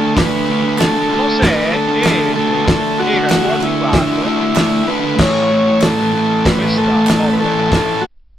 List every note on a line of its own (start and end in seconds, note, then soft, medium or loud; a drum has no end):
0.00 0.14 D3 medium
0.00 0.19 D4 medium
0.00 0.14 A4 medium
0.04 0.17 A3 medium
0.15 0.46 D3 loud
0.15 0.48 A3 loud
0.15 0.81 B4 loud
0.15 kick loud
0.15 snare loud
0.15 open hi-hat medium
0.19 0.51 D4 loud
0.46 0.77 D3 medium
0.46 0.67 A3 medium
0.51 0.62 D4 medium
0.62 0.82 D4 medium
0.67 0.80 A3 medium
0.78 1.09 D3 medium
0.78 0.97 A3 loud
0.78 1.44 A4 loud
0.78 snare loud
0.78 clap loud
0.78 open hi-hat medium
0.82 0.93 D4 loud
0.93 1.14 D4 medium
0.98 1.12 A3 medium
1.09 1.70 D3 medium
1.09 1.60 A3 medium
1.14 1.54 D4 medium
1.42 1.74 B4 loud
1.42 kick loud
1.42 snare loud
1.42 open hi-hat medium
1.56 1.75 D4 medium
1.60 1.74 A3 medium
1.71 2.00 D3 medium
1.71 1.91 A3 medium
1.71 2.32 A4 loud
1.76 1.86 D4 medium
1.87 2.05 D4 medium
1.92 2.04 A3 medium
2.02 2.32 D3 medium
2.02 2.35 A3 medium
2.02 clap loud
2.02 open hi-hat medium
2.06 2.36 D4 loud
2.06 snare loud
2.33 2.64 D3 medium
2.33 2.53 A3 medium
2.33 3.01 A4 loud
2.38 2.48 D4 medium
2.49 2.69 D4 medium
2.53 2.67 A3 medium
2.65 2.96 D3 loud
2.65 3.00 A3 loud
2.65 kick loud
2.65 snare loud
2.65 open hi-hat medium
2.70 3.01 D4 loud
2.98 3.26 D3 medium
2.98 3.17 A3 medium
2.98 3.64 F#4 loud
3.02 3.11 D4 medium
3.13 3.31 D4 medium
3.18 3.30 A3 medium
3.28 3.58 D3 medium
3.28 3.48 A3 loud
3.28 snare loud
3.28 clap loud
3.28 open hi-hat medium
3.32 3.42 D4 loud
3.43 3.63 D4 medium
3.49 3.62 A3 medium
3.59 4.21 D3 medium
3.59 4.11 A3 medium
3.59 4.21 E4 medium
3.59 clap medium
3.64 4.05 D4 medium
3.93 kick loud
3.93 snare loud
3.93 open hi-hat medium
4.07 4.26 D4 medium
4.11 4.24 A3 medium
4.22 4.52 D3 medium
4.22 4.42 A3 medium
4.22 4.90 E4 medium
4.27 4.36 D4 medium
4.37 4.57 D4 medium
4.42 4.56 A3 medium
4.53 4.83 D3 medium
4.53 4.87 A3 medium
4.53 snare loud
4.53 clap loud
4.53 open hi-hat medium
4.58 4.89 D4 loud
4.84 5.15 D3 medium
4.84 5.04 A3 medium
4.84 5.20 B4 loud
4.90 4.99 D4 medium
5.00 5.16 D4 medium
5.04 5.17 A3 medium
5.15 5.47 A2 loud
5.15 5.50 E3 loud
5.15 kick loud
5.15 crash loud
5.19 5.51 A3 loud
5.19 5.85 C#5 loud
5.19 snare loud
5.47 5.80 A2 medium
5.47 5.68 E3 medium
5.52 5.63 A3 medium
5.63 5.84 A3 medium
5.68 5.82 E3 medium
5.80 6.11 A2 loud
5.80 5.99 E3 loud
5.80 6.47 A4 loud
5.80 snare loud
5.80 clap loud
5.80 open hi-hat medium
5.84 5.95 A3 loud
5.96 6.16 A3 medium
6.00 6.13 E3 medium
6.12 6.73 A2 medium
6.12 6.63 E3 medium
6.16 6.59 A3 medium
6.45 6.77 B4 loud
6.45 kick loud
6.45 snare loud
6.45 open hi-hat medium
6.59 6.79 A3 medium
6.64 6.76 E3 medium
6.75 7.06 A2 medium
6.75 6.94 E3 medium
6.75 7.35 A4 loud
6.79 6.91 A3 medium
6.91 7.11 A3 medium
6.95 7.09 E3 medium
7.07 7.38 A2 medium
7.07 7.40 E3 medium
7.07 snare loud
7.07 clap loud
7.07 open hi-hat medium
7.11 7.43 A3 medium
7.33 7.40 B4 medium
7.39 7.69 A2 medium
7.39 7.58 E3 medium
7.39 8.04 A4 loud
7.43 7.54 A3 medium
7.54 7.75 A3 medium
7.59 7.72 E3 medium
7.70 8.01 A2 loud
7.70 8.03 E3 loud
7.70 kick loud
7.70 snare loud
7.70 open hi-hat medium
7.75 8.06 A3 loud
8.02 8.07 A2 medium
8.02 8.07 F#4 loud